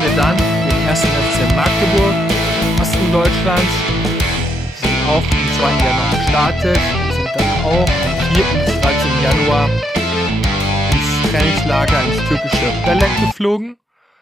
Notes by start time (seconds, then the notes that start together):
Already playing: A2 E3 A3
0.06 A1 A2 E3 E5, open hi-hat
0.23 kick
0.39 A2 E3, kick, open hi-hat
0.70 A1 A2 E3 A3, kick, open hi-hat
1.03 A1 A2 E3 A3, snare, open hi-hat
1.34 A1 A2 E3, open hi-hat
1.50 kick
1.66 A1 A2 E3 A3, kick, open hi-hat
1.98 A2 E3, kick, open hi-hat
2.29 A1 A2 E3 A3, snare, open hi-hat
2.62 A1 A2 E3, open hi-hat
2.78 kick
2.93 A1 A2 E3, kick, open hi-hat
3.25 A1 A2 E3 A3, kick, open hi-hat
3.56 A1 A2 E3 A3, snare, open hi-hat
3.88 A1 A2 E3, high tom
4.05 snare
4.20 E1 E2, kick, crash, china
4.37 E1 E2
4.83 C2 C3, snare, china
5.15 E1 E2
5.31 D2 D3, kick
5.47 china
5.60 B4
5.69 E5
5.80 A1 A2 G5, kick
5.98 F5
6.12 E1 E2 G5, snare, china
6.27 D2 D3 F5, kick
6.43 E1 E2 E5
6.62 D5
6.75 E1 E2 E5, kick, china
6.91 E1 E2 G4
7.10 B4
7.26 E5
7.38 G1 G2 G5, snare, china
7.54 E1 E2 F5
7.71 E1 E2 E5
7.87 F#1 F#2 D5, kick
8.01 E1 E2, china
8.07 E5
8.17 E1 E2
8.22 C5
8.35 E1 E2, kick
8.39 B4
8.49 E1 E2
8.55 D5
8.66 E5, snare, china
8.83 D2 D3 D5, kick
9.02 C5
9.19 B4
9.31 A1 A2, kick, china
9.36 A4
9.47 A1 A2
9.52 B4
9.67 C5
9.83 D5
9.96 F2 F3 E5, snare, china
10.12 A4
10.28 A1 A2
10.44 G1 G2, kick
10.60 china
10.92 D2 D3, kick
11.23 A1 A2, snare, china
11.40 G2 G3, kick
11.56 A1 A2 F5
11.73 D#5
11.88 A1 A2 E5, kick, china
12.04 A1 A2 A4
12.19 C5
12.35 E5
12.52 C2 C3 E5, snare, china
12.69 A1 A2 F5
12.84 A1 A2 G5
12.99 B1 B2 G#5, kick
13.16 A1 A2 A5, china